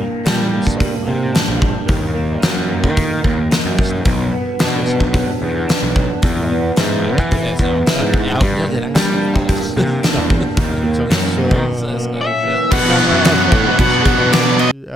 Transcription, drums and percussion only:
0.26 snare, open hi-hat
0.67 kick
0.80 kick, open hi-hat
1.35 snare, open hi-hat
1.62 kick
1.88 kick, open hi-hat
2.42 snare, open hi-hat
2.84 kick
2.97 kick, open hi-hat
3.24 kick
3.51 snare, open hi-hat
3.79 kick
4.05 kick, open hi-hat
4.59 snare, open hi-hat
5.00 kick
5.14 kick, open hi-hat
5.69 snare, open hi-hat
5.96 kick
6.22 kick, open hi-hat
6.76 snare, open hi-hat
7.18 kick
7.31 kick, open hi-hat
7.59 kick
7.86 snare, open hi-hat
8.14 kick
8.41 kick, open hi-hat
8.95 snare, open hi-hat
9.36 kick
9.49 kick, open hi-hat
10.03 snare, open hi-hat
10.30 kick
10.57 kick, open hi-hat
11.11 snare, open hi-hat
11.51 kick
12.71 kick, crash
12.99 crash
13.25 snare, crash
13.52 kick, crash
13.79 kick, crash
14.05 kick, crash
14.33 snare, crash
14.59 crash

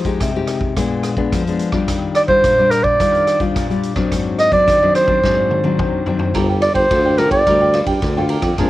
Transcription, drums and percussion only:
0.05 kick, closed hi-hat
0.20 kick, cross-stick, closed hi-hat
0.47 cross-stick, closed hi-hat
0.61 kick
0.77 kick, cross-stick, closed hi-hat
1.03 cross-stick, closed hi-hat
1.17 kick
1.32 kick, cross-stick, closed hi-hat
1.47 closed hi-hat
1.59 closed hi-hat
1.72 kick, cross-stick
1.88 kick, cross-stick, closed hi-hat
2.15 cross-stick, closed hi-hat
2.28 kick
2.44 kick, cross-stick, closed hi-hat
2.71 cross-stick, closed hi-hat
2.84 kick
3.00 kick, cross-stick, closed hi-hat
3.15 closed hi-hat
3.27 cross-stick, closed hi-hat
3.40 kick, closed hi-hat
3.56 kick, cross-stick, closed hi-hat
3.71 closed hi-hat
3.83 closed hi-hat
3.96 kick, cross-stick
4.12 kick, cross-stick, closed hi-hat
4.39 cross-stick, closed hi-hat
4.52 kick, closed hi-hat
4.68 kick, cross-stick, closed hi-hat
4.95 cross-stick, closed hi-hat
5.08 kick
5.23 kick, snare
5.51 high tom
5.64 high tom
5.79 kick, mid tom
6.06 floor tom
6.19 floor tom
6.35 kick, cross-stick, ride
6.62 cross-stick, ride
6.75 kick, ride
6.91 kick, cross-stick, ride
7.18 cross-stick, ride
7.31 kick, ride
7.47 kick, cross-stick, ride
7.73 cross-stick, ride
7.86 kick, ride
8.02 kick, cross-stick, ride
8.29 ride
8.42 kick, cross-stick, ride
8.58 kick, cross-stick, ride

